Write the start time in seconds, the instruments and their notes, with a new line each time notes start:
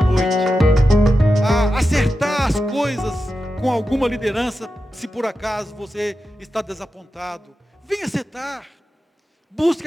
Already playing: nylon-string guitar F#4
0.01 upright bass G#1, kick
0.17 nylon-string guitar F#3, darbuka ka, cabasa
0.31 cabasa
0.46 darbuka tek, cabasa
0.60 upright bass G#1, nylon-string guitar D#3, kick
0.76 upright bass F#1, darbuka tek, darbuka dum, cabasa
0.90 nylon-string guitar G#3, cabasa
1.06 darbuka ka, darbuka tek, darbuka dum, cabasa
1.20 upright bass G#2, nylon-string guitar D#4
1.36 cabasa
1.49 upright bass G#1, nylon-string guitar G#3, kick, cabasa
1.65 darbuka ka, cabasa
1.80 upright bass D#2
1.95 upright bass G#1, nylon-string guitar D#3, darbuka ka, darbuka tek, cabasa
2.09 cabasa
2.25 nylon-string guitar F#3, cabasa
2.39 upright bass G#1, kick
2.54 nylon-string guitar G#3, darbuka ka, cabasa
2.69 darbuka tek, cabasa
2.84 darbuka dum, cabasa
2.98 upright bass G#1, nylon-string guitar F#4, darbuka ka
3.14 upright bass F#1, kick, cabasa
3.28 nylon-string guitar F#3, cabasa
3.43 darbuka tek, cabasa
3.57 upright bass G#2, nylon-string guitar D#4, darbuka ka
3.73 darbuka tek, cabasa
3.87 upright bass F#1, nylon-string guitar G#3, kick, cabasa
4.02 darbuka ka, cabasa
4.17 upright bass C#2, darbuka dum
4.33 upright bass F#1, nylon-string guitar A#3, kick, darbuka ka, darbuka tek, cabasa
4.47 cabasa
4.62 nylon-string guitar F#4, cabasa
4.76 upright bass F#1, kick
4.92 nylon-string guitar F#3, darbuka ka, cabasa
5.06 cabasa
5.22 darbuka tek, cabasa
5.36 upright bass F#1, nylon-string guitar D#3, kick
5.51 upright bass C#2, darbuka tek, darbuka dum, cabasa
5.65 nylon-string guitar G#3, cabasa
5.81 darbuka ka, darbuka tek, darbuka dum, cabasa
5.95 upright bass F#2, nylon-string guitar D#4
6.11 cabasa
6.25 upright bass F#1, nylon-string guitar G#3, kick, cabasa
6.41 darbuka ka, cabasa
6.54 upright bass C#2, darbuka dum
6.70 upright bass F#1, nylon-string guitar D#3, darbuka ka, darbuka tek, cabasa
6.85 cabasa
7.00 nylon-string guitar F#3, cabasa
7.14 upright bass F#1, kick
7.29 nylon-string guitar G#3, darbuka ka, cabasa
7.43 darbuka tek, cabasa
7.60 darbuka dum, cabasa
7.73 upright bass C#2, nylon-string guitar F#4, darbuka ka
7.89 upright bass F#2, kick, cabasa
8.03 nylon-string guitar F#3, cabasa
8.19 darbuka tek, cabasa
8.33 upright bass A#1, nylon-string guitar D#4, darbuka ka
8.49 darbuka tek, cabasa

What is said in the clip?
noite a acertar as coisas com alguma liderança, se por acaso você está desapontado. Venha acertar. Busque